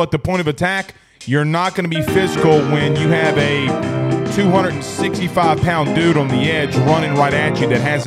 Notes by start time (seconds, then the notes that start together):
0.34 closed hi-hat
0.77 closed hi-hat
1.20 closed hi-hat
1.64 closed hi-hat
1.95 D#4
2.07 D#2 D#3 G3 A#3 G4, kick, closed hi-hat
2.35 D2 G3 A#3 D#4 G4 A#4, closed hi-hat
2.51 D#2, kick, snare, closed hi-hat
2.80 C2 G3 A#3 D#4 A#4, kick, closed hi-hat
2.95 A#1 G4, kick, closed hi-hat
3.23 G3 A#3 D#4 G4, closed hi-hat
3.35 G#1 E4 F4, kick, snare, closed hi-hat
3.66 A#1 G3 A#3 D#4 E4 G4, closed hi-hat
3.81 C2 C3 E3 G3 C4 G4, kick, closed hi-hat
4.09 E2 G3 C4 E4 G4, closed hi-hat
4.25 A#1, kick, snare, closed hi-hat
4.54 G#1 G3 C4 E4 G4, kick, closed hi-hat
4.70 G1, kick, closed hi-hat
4.98 G3 C4 E4 G4, closed hi-hat
5.13 A#1, kick, snare, closed hi-hat
5.41 G#1 G3 C4 E4 G4, snare, closed hi-hat
5.56 F1 F3 G#3 C4 G4, kick, closed hi-hat
5.62 G#4
5.85 C2 G#3 C4 F4 G#4, closed hi-hat
6.00 A#1 D4 A#4, kick, snare, closed hi-hat
6.28 G#1 G#3 C4 D#4 F4 G#4 C5, kick, closed hi-hat
6.43 F1 D#3 A3 C4 F4, kick, closed hi-hat
6.72 C4 D#4 F4 A4, closed hi-hat
6.87 C2, kick, snare, closed hi-hat
6.91 C5
7.15 G4 C5, snare, closed hi-hat
7.30 A#1 A#2 D3 F3 A#3 F4, kick, closed hi-hat
7.58 D2 A#3 D4 F4 A#4, closed hi-hat
7.74 C2, kick, snare, closed hi-hat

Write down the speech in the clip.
at the point of attack, you're not going to be physical when you have a 265 pound dude on the edge running right at you that has